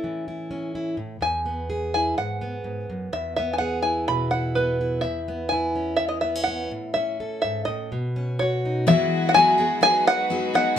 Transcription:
0.00 0.95 A2 medium
0.00 0.95 E3 soft
0.00 0.49 C#4 soft
0.00 0.27 E4 soft
0.00 0.96 A4 soft
0.28 0.74 E4 soft
0.51 0.95 C#4 soft
0.75 0.95 E4 medium
0.97 1.18 A2 medium
1.21 2.17 E2 medium
1.21 1.93 G#5 medium
1.46 2.41 B3 soft
1.70 2.93 G#4 medium
1.94 2.15 E4 soft
1.94 2.16 G#5 medium
2.18 2.63 G#2 medium
2.18 2.85 F#5 medium
2.41 3.38 B3 soft
2.64 2.88 G#2 medium
2.90 3.12 F#2 soft
3.13 5.03 E2 medium
3.13 3.35 E5 medium
3.36 4.56 B3 soft
3.36 3.53 E5 medium
3.53 3.58 G#5 medium
3.58 5.01 G#4 medium
3.58 3.82 F#5 medium
3.82 4.33 E4 soft
3.82 4.07 G#5 medium
4.08 5.04 B2 medium
4.08 4.30 B5 medium
4.31 4.80 E4 soft
4.31 4.56 F#5 medium
4.55 5.02 B3 medium
4.55 5.05 B4 medium
4.81 5.52 E4 soft
5.01 5.99 E2 medium
5.01 5.52 E5 medium
5.28 6.22 B3 soft
5.49 7.20 E4 medium
5.49 5.96 G#5 medium
5.75 6.23 C#4 soft
5.96 6.71 E2 medium
5.96 6.08 E5 medium
6.09 6.21 D#5 medium
6.21 6.36 B3 soft
6.21 6.43 E5 medium
6.36 6.71 C#4 soft
6.44 6.93 F#5 medium
6.48 6.69 B3 medium
6.71 7.43 A2 medium
6.94 7.88 C#4 medium
6.94 7.39 E5 medium
7.20 7.89 A4 medium
7.42 7.67 G#2 medium
7.42 7.65 E5 medium
7.65 7.91 A2 medium
7.65 8.58 D#5 medium
7.92 8.87 B2 medium
8.16 8.84 C#4 soft
8.39 8.85 F#4 medium
8.39 8.88 C#5 medium
8.65 8.85 D#4 soft
8.87 9.34 E3 medium
8.87 9.34 F#3 medium
8.87 10.78 G#3 medium
8.87 9.35 B3 medium
8.87 9.81 E4 medium
8.87 9.35 E4 medium
8.87 9.81 F#4 medium
8.87 9.36 G#4 medium
8.87 9.28 E5 medium
9.29 9.34 F#5 medium
9.34 9.58 F#3 medium
9.34 9.58 B3 medium
9.34 9.58 E4 medium
9.34 9.57 G#4 medium
9.34 9.82 G#5 loud
9.58 9.81 B3 soft
9.58 9.82 E4 soft
9.58 9.82 G#4 medium
9.81 10.29 F#3 medium
9.81 10.30 B3 medium
9.81 10.30 D#4 medium
9.81 10.78 F#4 medium
9.81 10.31 G#4 medium
9.81 10.77 B4 medium
9.81 10.04 G#5 loud
10.07 10.51 F#5 loud
10.30 10.54 F#3 medium
10.30 10.53 B3 medium
10.30 10.53 D#4 medium
10.30 10.52 G#4 medium
10.54 10.75 F#3 soft
10.54 10.76 B3 medium
10.54 10.77 D#4 medium
10.54 10.77 G#4 medium
10.54 10.78 F#5 loud

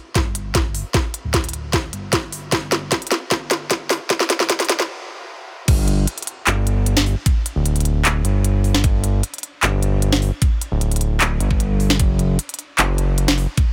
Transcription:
0.15 0.84 G1 loud
0.15 kick medium
0.15 snare soft
0.15 closed hi-hat medium
0.35 closed hi-hat medium
0.55 kick medium
0.55 snare medium
0.55 closed hi-hat medium
0.75 open hi-hat medium
0.94 kick loud
0.94 snare medium
0.94 closed hi-hat medium
1.14 closed hi-hat medium
1.24 1.92 D1 loud
1.34 kick medium
1.34 snare medium
1.34 closed hi-hat medium
1.44 closed hi-hat medium
1.49 closed hi-hat medium
1.53 closed hi-hat medium
1.73 kick medium
1.73 snare medium
1.73 closed hi-hat medium
1.93 2.51 G1 medium
1.93 closed hi-hat medium
2.13 kick loud
2.13 snare medium
2.13 closed hi-hat medium
2.32 open hi-hat medium
2.52 2.90 G1 loud
2.52 kick medium
2.52 snare medium
2.52 closed hi-hat medium
2.72 snare medium
2.72 closed hi-hat medium
2.92 kick loud
2.92 snare medium
2.92 closed hi-hat medium
3.02 closed hi-hat medium
3.07 closed hi-hat medium
3.11 snare medium
3.11 closed hi-hat medium
3.31 3.99 G1 loud
3.31 kick medium
3.31 snare medium
3.31 closed hi-hat medium
3.51 snare medium
3.51 closed hi-hat medium
3.71 kick loud
3.71 snare medium
3.71 closed hi-hat medium
3.90 snare medium
3.90 open hi-hat medium
4.10 kick loud
4.10 snare medium
4.10 closed hi-hat medium
4.20 snare medium
4.30 snare medium
4.30 closed hi-hat medium
4.40 4.89 D1 loud
4.40 snare medium
4.50 kick loud
4.50 snare loud
4.50 closed hi-hat medium
4.60 snare medium
4.60 closed hi-hat medium
4.65 closed hi-hat medium
4.69 snare loud
4.69 closed hi-hat medium
4.80 snare medium
5.68 6.06 G1 loud
5.68 kick loud
5.68 closed hi-hat medium
5.68 crash loud
5.88 closed hi-hat medium
6.07 closed hi-hat medium
6.18 closed hi-hat medium
6.22 closed hi-hat medium
6.27 closed hi-hat medium
6.47 7.15 G1 loud
6.47 clap loud
6.47 closed hi-hat medium
6.67 closed hi-hat medium
6.86 closed hi-hat medium
6.97 snare medium
7.06 open hi-hat medium
7.26 kick loud
7.26 closed hi-hat medium
7.46 closed hi-hat medium
7.56 8.23 D1 loud
7.66 closed hi-hat medium
7.76 closed hi-hat medium
7.80 closed hi-hat medium
7.85 closed hi-hat medium
8.05 clap loud
8.05 closed hi-hat medium
8.25 8.83 G1 medium
8.25 closed hi-hat medium
8.45 closed hi-hat medium
8.64 open hi-hat medium
8.74 snare medium
8.84 9.22 G1 loud
8.84 kick loud
8.84 closed hi-hat medium
9.04 closed hi-hat medium
9.23 closed hi-hat medium
9.34 closed hi-hat soft
9.38 closed hi-hat medium
9.43 closed hi-hat medium
9.63 10.31 G1 loud
9.63 clap loud
9.63 closed hi-hat medium
9.83 closed hi-hat medium
10.02 closed hi-hat medium
10.12 snare medium
10.22 open hi-hat medium
10.42 kick loud
10.42 closed hi-hat medium
10.61 closed hi-hat medium
10.72 11.39 D1 medium
10.81 closed hi-hat medium
10.92 closed hi-hat medium
10.96 closed hi-hat medium
11.01 closed hi-hat medium
11.21 clap loud
11.21 closed hi-hat medium
11.40 11.98 G1 medium
11.40 closed hi-hat medium
11.51 kick medium
11.60 closed hi-hat medium
11.80 open hi-hat medium
11.90 snare medium
11.99 12.38 F#1 loud
11.99 kick loud
11.99 closed hi-hat medium
12.19 closed hi-hat medium
12.39 closed hi-hat medium
12.49 closed hi-hat medium
12.54 closed hi-hat medium
12.59 closed hi-hat medium
12.79 13.47 F#1 loud
12.79 clap loud
12.79 closed hi-hat medium
12.98 closed hi-hat medium
13.18 closed hi-hat medium
13.28 snare medium
13.38 open hi-hat medium
13.57 kick loud
13.57 closed hi-hat medium

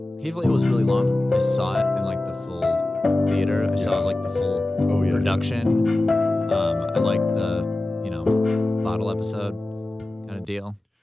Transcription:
0.43 1.01 C3 soft
0.43 1.02 E3 soft
0.43 1.02 G3 soft
0.88 1.32 B4 medium
1.32 1.76 C5 medium
1.75 2.61 E5 medium
2.62 3.06 E5 medium
3.04 4.76 G2 soft
3.04 4.77 D3 soft
3.04 4.77 B3 soft
3.04 3.90 D5 medium
3.92 4.36 D5 medium
4.35 5.29 B4 soft
4.78 5.17 G2 soft
4.78 5.18 D3 soft
4.78 5.18 B3 soft
5.65 6.91 A2 soft
5.65 6.91 E3 soft
5.65 6.92 C4 soft
6.08 6.53 E5 medium
6.51 6.92 D5 medium
6.96 7.35 A2 soft
6.96 7.35 E3 soft
6.96 7.35 C4 soft
6.96 8.22 C5 medium
8.26 8.83 A2 soft
8.26 8.84 A3 soft
8.26 8.84 C4 soft
8.26 9.96 A4 medium

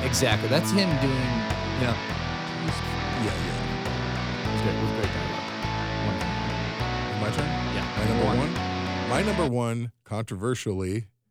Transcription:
0.00 0.19 E2 loud
0.00 0.31 A2 medium
0.00 cajon slap soft
0.04 0.32 E3 medium
0.04 0.21 A3 medium
0.04 0.19 C#4 medium
0.04 0.17 E4 medium
0.18 0.32 A3 medium
0.18 0.34 C#4 medium
0.18 0.34 E4 medium
0.32 0.78 A2 medium
0.32 0.91 A2 medium
0.32 0.61 E3 loud
0.32 0.62 A3 medium
0.32 0.62 C#4 loud
0.32 0.62 E4 loud
0.32 cajon bass loud
0.32 cajon slap loud
0.63 muted overdriven electric guitar stroke soft
0.76 1.08 A3 medium
0.76 1.07 C#4 medium
0.76 1.05 E4 medium
0.76 cajon slap soft
0.91 1.37 A1 loud
0.91 cajon bass loud
1.06 1.20 A3 medium
1.06 1.22 C#4 medium
1.06 1.23 E4 medium
1.21 1.50 E3 medium
1.21 1.51 A3 medium
1.21 1.52 C#4 medium
1.21 1.53 E4 medium
1.50 1.96 F#1 medium
1.50 1.94 A2 loud
1.50 1.79 E3 loud
1.50 1.67 A3 loud
1.50 1.65 C#4 loud
1.50 1.63 E4 loud
1.50 cajon bass loud
1.50 cajon slap loud
1.65 1.80 A3 medium
1.65 1.81 C#4 medium
1.65 1.82 E4 medium
1.80 2.07 E3 medium
1.80 1.96 A3 medium
1.80 1.95 C#4 medium
1.80 1.93 E4 medium
1.80 cajon slap soft
1.95 2.09 A3 medium
1.95 2.08 C#4 medium
1.95 2.07 E4 medium
2.09 2.32 E1 loud
2.09 2.68 E2 medium
2.09 2.68 B2 medium
2.09 2.70 E3 medium
2.09 2.69 G3 medium
2.09 2.69 B3 loud
2.09 2.70 G4 medium
2.09 cajon bass loud
2.68 3.14 E1 medium
2.68 2.96 E2 medium
2.68 2.97 B2 medium
2.68 2.98 E3 medium
2.68 2.98 G3 medium
2.68 2.99 B3 medium
2.68 3.00 G4 medium
2.68 cajon bass loud
2.68 cajon slap loud
2.97 3.26 E2 medium
2.97 3.27 B2 medium
2.97 3.27 E3 medium
2.97 3.28 G3 medium
2.97 3.28 B3 medium
2.97 3.29 G4 medium
3.13 cajon slap medium
3.28 3.73 E1 loud
3.28 3.85 E2 medium
3.28 3.86 B2 medium
3.28 3.86 E3 loud
3.28 3.87 G3 loud
3.28 3.88 B3 medium
3.28 3.88 G4 loud
3.28 cajon bass loud
3.85 4.32 B1 medium
3.85 4.14 E2 medium
3.85 4.14 B2 medium
3.85 4.15 E3 medium
3.85 4.16 G3 medium
3.85 4.16 B3 medium
3.85 4.17 G4 medium
3.85 cajon bass loud
3.85 cajon slap loud
4.15 4.43 E2 medium
4.15 4.43 B2 medium
4.15 4.43 E3 medium
4.15 4.44 G3 medium
4.15 4.44 B3 medium
4.15 4.44 G4 medium
4.15 cajon slap medium
4.45 4.91 A1 loud
4.45 5.01 A2 medium
4.45 5.03 E3 medium
4.45 5.03 A3 medium
4.45 5.04 C#4 loud
4.45 5.04 A4 loud
4.45 cajon bass loud
5.02 5.26 F#1 medium
5.02 5.31 A2 medium
5.02 5.32 E3 medium
5.02 5.32 A3 medium
5.02 5.34 C#4 medium
5.02 5.34 A4 medium
5.02 cajon bass loud
5.02 cajon slap loud
5.33 5.61 A2 medium
5.33 5.61 E3 medium
5.33 5.62 A3 medium
5.33 5.62 C#4 medium
5.33 5.62 A4 medium
5.48 cajon slap medium
5.62 6.08 A1 loud
5.62 6.20 A2 loud
5.62 6.21 E3 medium
5.62 6.21 A3 loud
5.62 6.21 C#4 loud
5.62 6.22 A4 loud
5.62 cajon bass loud
6.21 6.67 A#1 medium
6.21 6.49 A2 medium
6.21 6.49 E3 medium
6.21 6.50 A3 medium
6.21 6.50 C#4 loud
6.21 6.51 A4 medium
6.21 cajon bass loud
6.21 cajon slap loud
6.50 6.78 A2 medium
6.50 6.78 E3 medium
6.50 6.78 A3 medium
6.50 6.78 C#4 medium
6.50 6.79 A4 medium
6.50 cajon slap medium
6.79 7.03 B1 loud
6.79 7.37 B2 medium
6.79 7.37 F#3 loud
6.79 7.39 B3 medium
6.79 7.39 D4 loud
6.79 7.39 F#4 loud
6.79 cajon bass loud
7.38 7.84 B1 loud
7.38 7.65 B2 medium
7.38 7.66 F#3 medium
7.38 7.67 B3 medium
7.38 7.68 D4 medium
7.38 7.67 F#4 loud
7.38 cajon bass loud
7.38 cajon slap loud
7.67 7.95 B2 medium
7.67 7.96 F#3 medium
7.67 7.96 B3 medium
7.67 7.97 D4 medium
7.67 7.97 F#4 medium
7.82 cajon slap medium
7.96 8.43 B1 loud
7.96 8.55 B2 medium
7.96 8.56 F#3 medium
7.96 8.56 B3 loud
7.96 8.57 D4 medium
7.96 8.57 F#4 medium
7.96 cajon bass loud
8.56 9.02 F#2 medium
8.56 8.84 B2 medium
8.56 8.85 F#3 medium
8.56 8.85 B3 medium
8.56 8.86 D4 medium
8.56 8.86 F#4 loud
8.56 cajon bass loud
8.56 cajon slap loud
8.85 9.13 B2 medium
8.85 9.14 F#3 medium
8.85 9.14 B3 medium
8.85 9.14 D4 loud
8.85 9.14 F#4 medium
8.85 cajon slap medium
9.14 9.49 D2 loud
9.14 9.49 D3 medium
9.14 9.49 A3 loud
9.14 9.49 D4 loud
9.14 9.49 E4 loud
9.14 cajon bass loud

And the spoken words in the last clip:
Exactly. That's him doing, you know, tasteful. It yeah, yeah. was great with great dialogue. Wonderful movie. Is my Uh, turn? Yeah. My number, one. My number one, controversially,